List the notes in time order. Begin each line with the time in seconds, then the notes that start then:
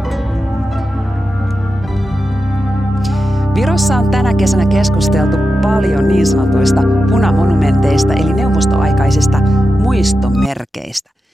Already playing: C2 G2
0.01 C4
1.04 A#3
2.06 C4
3.12 D4
4.14 D4
5.16 D#4
6.21 A#3
7.24 C4
8.27 C4
10.31 D4 D#6